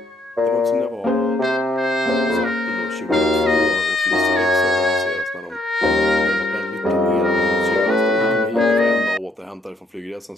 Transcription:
0.37 0.85 A#2 loud
1.04 1.31 A#3 medium
1.04 1.32 C#4 medium
1.04 1.32 G#4 medium
1.04 1.33 C5 medium
1.39 2.25 C3 medium
1.39 1.57 C5 medium
1.77 2.46 C5 loud
2.06 3.04 A#3 medium
2.06 3.04 C#4 medium
2.06 3.05 G#4 medium
2.06 3.06 C5 medium
2.29 2.40 F2 medium
2.44 2.99 A#4 medium
3.09 3.68 D#2 loud
3.09 3.17 F3 medium
3.09 3.61 D#4 medium
3.09 3.62 F4 medium
3.09 3.62 C#5 medium
3.13 3.64 F#3 medium
3.13 3.48 F5 loud
3.47 4.38 D#5 loud
4.10 5.11 F#2 medium
4.10 4.38 F#3 medium
4.10 4.38 D#4 medium
4.10 4.39 F4 medium
4.10 4.39 C#5 medium
4.36 5.37 C#5 loud
5.51 6.91 A#4 loud
5.81 6.30 D#2 loud
5.81 5.90 F3 soft
5.81 6.80 C#4 soft
5.81 6.80 F4 soft
5.81 6.81 C5 medium
5.88 6.82 G3 medium
6.84 7.71 F2 medium
6.84 7.82 G3 medium
6.84 7.82 C#4 medium
6.84 7.83 F4 medium
6.84 7.83 D#5 medium
7.21 7.91 A#4 medium
7.75 7.85 G2 medium
7.86 8.45 A2 loud
7.86 8.29 A3 medium
7.86 8.30 C#4 medium
7.86 8.30 G4 medium
7.86 8.31 B4 medium
7.90 8.44 B4 medium
8.54 9.03 A#2 loud
8.54 8.97 A#3 medium
8.54 8.98 C#4 soft
8.54 8.98 G#4 soft
8.54 8.80 G#4 medium
8.54 8.99 C5 medium
8.79 9.18 D#5 loud

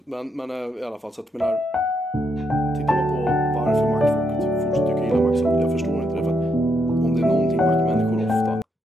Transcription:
1.40 1.74 E5 medium
1.74 2.53 F#5 medium
2.14 5.08 D2 soft
2.50 3.27 D3 soft
2.50 2.91 G5 medium
2.88 4.36 F#3 soft
2.88 3.29 A5 medium
3.27 4.01 D3 soft
3.27 3.67 F#5 medium
3.66 5.08 A2 soft
3.66 5.10 A4 soft
3.66 4.01 E5 medium
4.01 4.75 D3 soft
4.01 4.77 D5 medium
4.39 5.09 F#3 soft
4.73 5.11 D3 soft
4.73 5.12 C#5 medium
5.11 7.90 E2 soft
5.11 5.47 G4 soft
5.11 5.48 B4 medium
5.45 6.16 E3 soft
5.45 6.85 G4 soft
5.45 6.84 E5 medium
5.82 7.20 G3 soft
6.17 6.88 E3 soft
6.53 7.90 B2 soft
6.89 7.57 E3 soft
7.22 7.93 G3 soft
7.22 7.60 E5 medium
7.59 7.93 E3 soft
7.59 8.62 C#5 medium
7.59 8.26 F#5 medium
7.94 8.62 A2 soft
8.29 8.62 A3 soft
8.29 8.62 G5 medium

